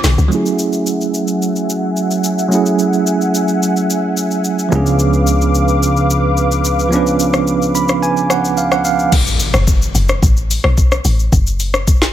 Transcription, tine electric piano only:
0.28 F#3 A3 C#4
0.33 E4 G#4
2.48 F#3 A3 C#4
2.53 E4 G#4
4.69 F3 B3 C#4
4.74 D4 G#4
6.89 F3 B3 C#4
6.94 D4 B4
7.75 B5
8.03 G#5
8.30 F#5
8.57 F5
8.72 F#5
8.85 F5

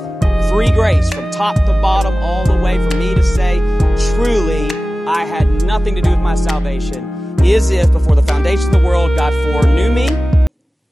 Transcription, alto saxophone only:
0.22 D#5
1.12 D#5
1.96 B4
2.02 C5
2.72 A#4
3.36 G#4
8.28 G4
8.73 A#4
10.08 D#4

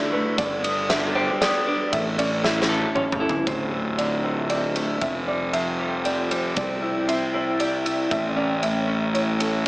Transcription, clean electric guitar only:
Already playing: D2 D3 A3 E4
0.12 A3
0.37 G2
0.64 B3
0.90 D4
1.15 G4
1.41 B3
1.67 D4
1.93 A2
2.19 C#4
2.44 E4
2.69 A4
2.95 C#4
3.20 E4
3.46 D2
3.72 A3
3.98 D3
4.24 A3
4.49 C4
4.76 A3
5.01 F2
5.28 G3
5.53 F3
5.79 G3
6.04 C4
6.31 G3
6.56 C3
6.82 E4
7.08 C4
7.34 E4
7.59 G4
7.85 E4
8.10 A2
8.36 C#4
8.62 A3
8.87 C#4
9.13 E4
9.39 C#4

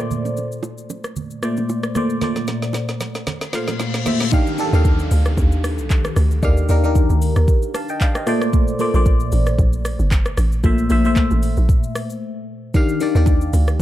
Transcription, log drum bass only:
4.73 D#2
5.11 D2
5.37 D#2
5.78 C2
6.17 D2
6.43 D#2
6.69 D#2
7.10 D2
7.36 D#2
8.94 A#1
9.32 A1
9.59 A#1
9.99 G1
10.38 A1
10.64 A#1
10.90 A#1
11.31 A1
11.57 A#1
13.15 D#2
13.53 D2

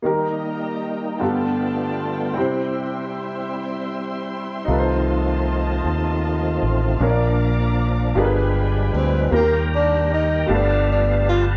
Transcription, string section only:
0.05 A#4 D#5 G5 A#5
1.24 B4 F5 A5
2.37 C5 E5 C6
4.67 D#5 F5 A5
7.00 D5 A#5 D6
8.16 G5 G#5 B5
9.33 D#3 G3 A#3 G4
10.48 G3 A3 B3 F4

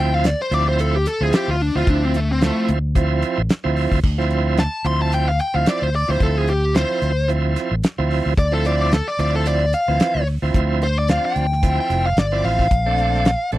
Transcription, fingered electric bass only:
Already playing: D2
0.51 D2
1.21 D2
1.48 D2
1.75 D2
1.87 D2
2.69 D2
3.38 A1
3.50 muted fingered electric bass stroke
3.65 D2
3.92 D2
4.04 D2
4.85 D2
5.55 D2
5.82 D2
6.09 D2
6.20 D2
7.02 D2
7.71 A1
7.84 muted fingered electric bass stroke
7.99 D2
8.26 D2
8.38 D2
9.19 D2
9.88 D2
10.15 D2
10.42 D2
10.54 D2
11.36 D2
11.90 F1
12.17 G1
12.44 A1
12.71 A#1
13.53 A#1

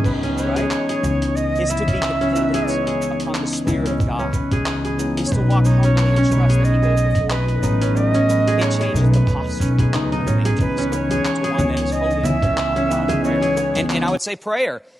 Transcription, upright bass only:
0.04 C#2
1.03 C#2
3.67 C#2
5.32 B1
6.31 B1
7.63 A1
8.94 B1
9.27 D#2
9.60 B1
9.94 C#2
10.26 A1
10.59 C#2
11.58 C#2

